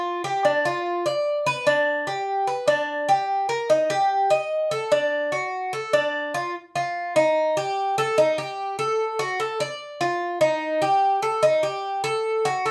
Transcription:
0.00 0.23 F4 medium
0.24 0.44 G4 medium
0.45 0.64 D4 medium
0.65 1.04 F4 medium
1.06 1.45 D5 medium
1.46 1.66 B4 medium
1.67 2.06 D4 medium
2.07 2.46 G4 medium
2.47 2.67 B4 medium
2.68 3.07 D4 medium
3.09 3.48 G4 medium
3.49 3.69 A#4 medium
3.70 3.89 D#4 medium
3.90 4.29 G4 medium
4.30 4.70 D#5 medium
4.71 4.91 A4 medium
4.92 5.31 D4 medium
5.32 5.72 F#4 medium
5.73 5.93 A4 medium
5.93 6.33 D4 medium
6.34 6.54 F4 medium
6.75 7.15 F4 medium
7.16 7.55 D#4 medium
7.57 7.96 G4 medium
7.98 8.17 A4 medium
8.18 8.37 D#4 medium
8.38 8.77 G4 medium
8.79 9.18 A4 medium
9.19 9.39 F#4 medium
9.40 9.59 A4 medium
9.60 10.00 D5 medium
10.01 10.40 F4 medium
10.41 10.81 D#4 medium
10.82 11.21 G4 medium
11.22 11.42 A4 medium
11.43 11.63 D#4 medium
11.63 12.03 G4 medium
12.04 12.43 A4 medium
12.45 12.65 F#4 medium
12.66 12.71 A4 medium

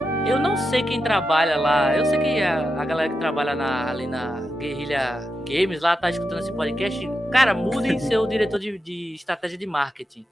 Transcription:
0.04 1.20 G1 medium
0.04 1.23 A#3 medium
0.04 1.20 D4 medium
0.04 0.54 G4 medium
0.04 0.74 G5 loud
0.52 1.00 A#4 medium
1.01 1.49 D4 medium
1.01 1.52 F5 medium
1.50 2.94 D#2 medium
1.50 2.45 C4 soft
1.50 2.44 D#4 medium
1.50 2.01 D#4 medium
1.50 2.48 D#5 loud
2.00 2.48 G4 medium
2.49 2.97 C4 medium
2.49 2.97 D#4 soft
2.49 3.00 G4 medium
2.49 2.73 D#5 medium
2.98 3.44 E2 soft
2.98 3.45 A#3 soft
2.98 3.50 C#4 soft
2.98 3.50 E4 medium
2.98 3.25 G4 medium
3.23 3.49 A4 medium
3.48 4.50 F2 soft
3.48 4.00 A#3 soft
3.48 3.98 D4 soft
3.48 3.99 D4 soft
3.48 3.75 A#4 medium
3.73 3.98 D5 medium
3.98 4.50 A3 soft
3.98 4.49 C4 soft
3.98 4.50 D#4 soft
3.98 4.22 C5 medium
4.22 4.48 A4 soft
4.49 5.77 A#1 soft
4.49 5.00 F3 soft
4.49 5.00 D4 soft
4.49 5.74 D4 soft
4.49 5.02 A4 soft
5.00 5.75 F3 soft
5.00 5.75 D4 soft
5.00 5.77 A#4 soft
6.02 8.56 A#1 soft
6.02 6.29 F3 medium
6.02 6.49 D5 soft
6.27 6.54 G3 medium
6.53 6.79 A#3 medium
6.53 7.02 D5 soft
6.77 7.01 C4 medium
7.02 7.13 D4 medium
7.02 7.54 D5 soft
7.02 7.53 D5 soft
7.26 7.51 C4 medium
7.51 8.00 A#3 medium
7.51 8.00 C5 soft
7.51 8.01 D#5 soft
7.51 8.00 G5 soft
8.00 8.49 A#3 medium
8.00 8.49 C5 soft
8.00 8.50 D#5 soft
8.00 8.49 G5 soft
8.50 8.56 A#3 medium
8.50 8.56 C5 soft
8.50 8.56 D#5 soft
8.50 8.56 G5 soft

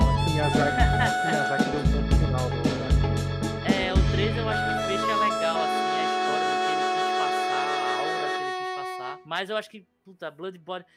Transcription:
0.00 0.76 F#1 loud
0.00 0.17 A3 medium
0.00 0.17 C#4 medium
0.00 3.91 E4 medium
0.00 0.18 E4 medium
0.00 3.91 G#4 medium
0.00 0.18 G#4 medium
0.00 3.91 A4 medium
0.00 3.42 C#5 medium
0.00 0.13 B5 loud
0.00 kick loud
0.00 closed hi-hat medium
0.17 0.41 A5 medium
0.27 muted clean electric guitar stroke soft
0.27 closed hi-hat medium
0.41 0.52 C#4 soft
0.41 0.52 E4 medium
0.41 0.53 G#4 medium
0.41 0.55 A5 medium
0.53 0.79 F#5 medium
0.53 muted clean electric guitar stroke soft
0.53 snare loud
0.53 closed hi-hat medium
0.67 muted clean electric guitar stroke soft
0.79 1.04 F#1 medium
0.79 1.82 F#5 loud
0.79 muted clean electric guitar stroke soft
0.79 kick medium
0.79 closed hi-hat medium
0.93 1.09 A3 medium
0.93 1.09 C#4 medium
0.93 1.09 E4 medium
0.93 1.08 G#4 medium
1.06 closed hi-hat medium
1.21 muted clean electric guitar stroke soft
1.32 1.46 A3 medium
1.32 1.47 C#4 medium
1.32 1.46 E4 medium
1.32 1.45 G#4 medium
1.32 closed hi-hat medium
1.46 muted clean electric guitar stroke medium
1.58 1.75 A3 medium
1.58 1.76 C#4 loud
1.58 1.76 E4 medium
1.58 1.76 G#4 loud
1.58 snare loud
1.58 closed hi-hat medium
1.72 muted fingered electric bass stroke soft
1.72 snare soft
1.85 2.09 A1 medium
1.85 muted clean electric guitar stroke soft
1.85 kick medium
1.85 closed hi-hat medium
1.99 muted clean electric guitar stroke medium
2.11 2.86 F#1 loud
2.11 2.28 A3 medium
2.11 2.28 C#4 medium
2.11 2.29 E4 loud
2.11 2.29 G#4 loud
2.11 kick loud
2.11 closed hi-hat medium
2.38 muted clean electric guitar stroke soft
2.38 closed hi-hat medium
2.52 2.63 C#4 soft
2.52 2.63 E4 medium
2.52 2.64 G#4 medium
2.64 muted clean electric guitar stroke soft
2.64 snare loud
2.64 closed hi-hat medium
2.78 muted clean electric guitar stroke soft
2.89 3.79 F#1 medium
2.89 muted clean electric guitar stroke soft
2.89 kick medium
2.89 closed hi-hat medium
3.04 3.20 A3 medium
3.04 3.19 C#4 medium
3.04 3.19 E4 medium
3.04 3.19 G#4 medium
3.17 closed hi-hat medium
3.30 muted clean electric guitar stroke soft
3.42 3.56 A3 medium
3.42 3.56 C#4 medium
3.42 3.56 E4 medium
3.42 3.55 G#4 medium
3.42 3.68 C#5 medium
3.42 closed hi-hat medium
3.57 muted clean electric guitar stroke soft
3.68 3.85 A3 medium
3.68 3.86 C#4 loud
3.68 3.86 E4 loud
3.68 3.86 G#4 medium
3.68 3.94 F#5 medium
3.68 snare loud
3.68 closed hi-hat medium
3.82 muted fingered electric bass stroke soft
3.93 8.35 F#1 medium
3.93 8.37 A3 medium
3.93 8.40 C#4 medium
3.93 8.36 E4 medium
3.93 8.36 G#4 medium
3.93 8.36 A4 medium
3.93 8.36 C#5 medium
3.93 kick loud
3.93 crash medium
3.97 8.42 E4 medium
4.51 4.79 F#5 medium
4.78 5.06 E5 medium
5.04 5.28 C#5 loud
5.30 5.58 E5 medium
5.56 9.20 F#4 loud

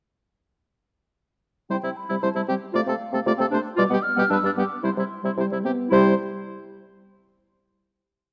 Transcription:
1.70 1.76 C3 soft
1.70 1.76 G3 soft
1.70 1.76 E4 soft
1.70 1.76 C5 soft
1.70 1.98 G5 medium
1.83 1.89 C3 soft
1.83 1.89 G3 soft
1.83 1.90 E4 soft
1.97 2.24 B5 medium
2.09 2.16 C3 soft
2.09 2.16 G3 soft
2.09 2.15 E4 soft
2.22 2.28 C3 medium
2.22 2.29 G3 soft
2.22 2.28 E4 medium
2.22 2.29 C5 soft
2.22 2.47 A5 medium
2.35 2.41 C3 soft
2.35 2.42 G3 soft
2.35 2.41 E4 soft
2.48 2.54 C3 soft
2.48 2.55 G3 soft
2.48 2.54 C4 soft
2.48 2.54 G4 soft
2.48 2.54 G5 medium
2.73 2.80 C3 medium
2.73 2.81 A3 medium
2.73 2.79 F4 medium
2.73 2.81 D5 medium
2.73 3.50 F5 medium
2.86 2.93 C3 soft
2.86 2.94 A3 soft
2.86 2.93 C4 soft
2.86 2.94 A4 soft
3.12 3.19 C3 soft
3.12 3.20 A3 soft
3.12 3.18 C4 soft
3.12 3.20 A4 soft
3.26 3.32 C3 medium
3.26 3.32 A3 medium
3.26 3.32 F4 medium
3.26 3.33 D5 medium
3.38 3.45 C3 medium
3.38 3.45 A3 soft
3.38 3.44 C4 medium
3.38 3.46 A4 medium
3.50 3.58 C3 soft
3.50 3.59 A3 medium
3.50 3.57 D4 medium
3.50 3.59 C5 medium
3.76 3.84 B2 medium
3.76 3.84 G3 medium
3.76 3.83 F4 medium
3.76 3.84 D5 medium
3.76 4.04 D6 medium
3.90 3.97 B2 medium
3.90 3.97 G3 medium
3.90 3.96 B3 soft
3.90 3.99 G4 soft
4.03 4.32 F6 medium
4.16 4.24 B2 medium
4.16 4.23 G3 medium
4.16 4.22 B3 medium
4.16 4.25 G4 medium
4.30 4.36 G2 medium
4.30 4.36 G3 medium
4.30 4.36 D4 medium
4.30 4.38 B4 medium
4.30 4.55 E6 medium
4.43 4.50 G2 soft
4.43 4.49 G3 medium
4.43 4.51 D4 medium
4.56 4.63 G2 soft
4.56 4.63 G3 soft
4.56 4.63 B3 soft
4.56 4.64 G4 soft
4.56 4.85 D6 medium
4.83 4.89 C3 medium
4.83 4.90 G3 medium
4.83 4.89 E4 soft
4.83 4.90 C5 medium
4.83 5.38 C6 medium
4.97 5.03 C3 soft
4.97 5.03 G3 soft
4.97 5.04 G3 soft
4.97 5.05 E4 soft
5.23 5.30 C3 soft
5.23 5.29 G3 soft
5.23 5.31 G3 soft
5.23 5.31 E4 soft
5.37 5.44 C3 medium
5.37 5.66 G3 medium
5.37 5.43 E4 soft
5.37 5.45 C5 soft
5.50 5.58 C3 soft
5.50 5.56 G3 soft
5.50 5.58 E4 soft
5.64 5.71 C3 soft
5.64 5.91 B3 medium
5.64 5.70 C4 soft
5.64 5.71 G4 soft
5.89 6.14 C3 medium
5.89 6.14 G3 medium
5.89 6.13 E4 medium
5.89 6.15 C5 medium
5.89 6.21 C6 medium

